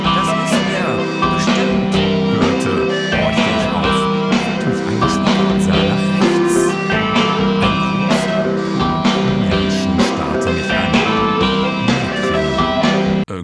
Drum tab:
HH |o---o---o---o---|o---o---o---o---|o---o---o---o---|o---o---o---o---|
SD |----o-------o---|----o-------o---|----o-------oo--|----o-------oo--|
BD |o---------o---o-|o---------o---o-|o---------o---o-|o---------o---o-|

HH |o---o---o---o---|o---o---o---o---|o---o---o---o---|
SD |----o-------oo--|----o-------o---|----o-------o---|
BD |o---------o---o-|o---------o---o-|o---------o---o-|